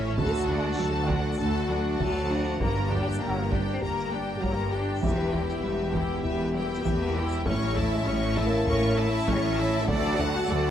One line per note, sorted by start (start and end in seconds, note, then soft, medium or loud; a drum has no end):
0.00 0.11 A1 medium
0.00 0.11 A2 medium
0.00 0.19 C#4 medium
0.00 0.19 E4 medium
0.00 0.18 C#5 medium
0.00 0.18 E5 medium
0.17 0.72 D2 medium
0.17 0.36 D3 loud
0.17 2.57 A3 medium
0.17 2.57 F#4 medium
0.17 0.47 F#4 medium
0.17 0.47 A4 medium
0.17 0.46 A5 medium
0.17 taiko loud
0.47 0.67 D4 medium
0.47 0.80 D4 medium
0.47 0.79 F#4 medium
0.47 0.78 F#5 medium
0.47 taiko low medium
0.77 1.32 D2 medium
0.77 0.97 F#3 medium
0.77 1.10 F#4 medium
0.77 1.09 A4 medium
0.77 1.08 A5 medium
1.08 1.27 D3 loud
1.08 1.40 D4 medium
1.08 1.39 F#4 medium
1.08 1.39 F#5 medium
1.08 taiko medium
1.39 1.93 D2 medium
1.39 1.58 D4 medium
1.39 1.68 F#4 medium
1.39 1.68 A4 medium
1.39 1.67 A5 medium
1.39 taiko low medium
1.69 1.87 F#3 medium
1.69 2.01 D4 medium
1.69 2.00 F#4 medium
1.69 2.00 F#5 medium
2.00 2.53 D2 medium
2.00 2.54 D2 medium
2.00 2.18 D3 loud
2.00 2.30 F#4 medium
2.00 2.31 A4 medium
2.00 2.31 A5 medium
2.00 taiko medium
2.30 2.49 D4 medium
2.30 2.61 D4 medium
2.30 2.61 F#4 medium
2.30 2.61 F#5 medium
2.60 3.14 G1 medium
2.60 3.14 G2 medium
2.60 2.79 G3 medium
2.60 2.89 A#3 medium
2.60 4.69 A#3 medium
2.60 7.42 G4 medium
2.60 2.88 A#4 medium
2.60 2.90 A#5 medium
2.60 taiko loud
2.91 3.22 D4 medium
2.91 3.21 G4 medium
2.91 3.10 G4 medium
2.91 3.21 G5 medium
2.91 taiko low medium
3.21 3.75 G1 medium
3.21 3.75 G2 medium
3.21 3.52 A#3 medium
3.21 3.40 A#3 medium
3.21 3.52 A#4 medium
3.21 3.52 A#5 medium
3.51 3.70 G3 loud
3.51 3.83 D4 medium
3.51 3.82 G4 medium
3.51 3.82 G5 medium
3.51 taiko medium
3.82 4.36 G1 medium
3.82 4.36 G2 medium
3.82 4.11 A#3 medium
3.82 4.00 G4 medium
3.82 4.10 A#4 medium
3.82 4.11 A#5 medium
3.82 taiko low medium
4.12 4.30 A#3 medium
4.12 4.43 D4 medium
4.12 4.42 G4 medium
4.12 4.42 G5 medium
4.42 4.96 G1 medium
4.42 4.96 G2 medium
4.42 4.60 G3 loud
4.42 4.73 A#3 medium
4.42 4.73 A#4 medium
4.42 4.73 A#5 medium
4.42 taiko medium
4.72 5.04 D4 medium
4.72 5.03 G4 medium
4.72 4.91 G4 medium
4.72 5.03 G5 medium
5.02 5.57 E1 medium
5.02 5.57 E2 medium
5.02 5.21 E3 loud
5.02 7.41 B3 medium
5.02 5.32 G4 medium
5.02 5.32 B4 medium
5.02 5.31 E5 medium
5.02 taiko loud
5.31 5.51 E4 medium
5.31 5.64 E4 medium
5.31 5.64 G4 medium
5.31 5.62 G5 medium
5.31 taiko low medium
5.62 6.17 E1 medium
5.62 6.17 E2 medium
5.62 5.82 G3 medium
5.62 5.94 G4 medium
5.62 5.94 B4 medium
5.62 5.93 E5 medium
5.93 6.12 E3 loud
5.93 6.25 E4 medium
5.93 6.24 G4 medium
5.93 6.24 G5 medium
5.93 taiko medium
6.23 6.78 E1 medium
6.23 6.78 E2 medium
6.23 6.42 E4 medium
6.23 6.52 G4 medium
6.23 6.54 B4 medium
6.23 6.52 E5 medium
6.23 taiko low medium
6.54 6.72 G3 medium
6.54 6.85 E4 medium
6.54 6.86 G4 medium
6.54 6.85 G5 medium
6.84 7.38 E1 medium
6.84 7.39 E2 medium
6.84 7.03 E3 loud
6.84 7.15 G4 medium
6.84 7.16 B4 medium
6.84 7.15 E5 medium
6.84 taiko medium
7.15 7.45 E4 medium
7.15 7.34 E4 medium
7.15 7.46 G4 medium
7.15 7.46 G5 medium
7.45 7.99 A1 loud
7.45 7.99 A2 medium
7.45 7.64 A3 loud
7.45 7.74 C#4 medium
7.45 9.89 C#4 medium
7.45 9.89 E4 medium
7.45 7.74 C#5 medium
7.45 7.75 C#6 medium
7.45 taiko loud
7.76 8.06 E4 medium
7.76 7.94 A4 medium
7.76 8.06 E5 medium
7.76 8.07 A5 medium
7.76 taiko low medium
8.06 8.59 A1 loud
8.06 8.60 A2 loud
8.06 8.36 C#4 medium
8.06 8.25 C#4 medium
8.06 8.37 C#5 medium
8.06 8.37 C#6 medium
8.36 8.55 A3 loud
8.36 8.67 E4 medium
8.36 8.68 E5 medium
8.36 8.68 A5 medium
8.36 taiko medium
8.66 9.20 A1 medium
8.66 9.20 A2 loud
8.66 8.95 C#4 medium
8.66 8.85 A4 medium
8.66 8.95 C#5 medium
8.66 8.95 C#6 medium
8.66 taiko low medium
8.97 9.16 C#4 medium
8.97 9.27 E4 medium
8.97 9.28 E5 medium
8.97 9.28 A5 medium
9.27 9.81 A1 loud
9.27 9.81 A2 loud
9.27 9.46 A3 loud
9.27 9.57 C#4 medium
9.27 9.58 C#5 medium
9.27 9.57 C#6 medium
9.27 taiko loud
9.57 9.88 E4 medium
9.57 9.76 A4 medium
9.57 9.89 E5 medium
9.57 9.88 A5 medium
9.86 10.41 D2 loud
9.86 10.42 D2 loud
9.86 10.06 D3 loud
9.86 10.69 A3 loud
9.86 10.69 F#4 loud
9.86 10.16 A4 medium
9.86 10.16 D5 loud
9.86 10.15 F#5 medium
9.86 taiko loud
10.18 10.37 D4 medium
10.18 10.48 F#4 medium
10.18 10.49 F#5 loud
10.18 10.49 A5 medium
10.18 taiko low medium
10.48 10.69 D2 loud
10.48 10.67 F#3 medium
10.48 10.69 A4 medium
10.48 10.69 D5 medium
10.48 10.69 F#5 medium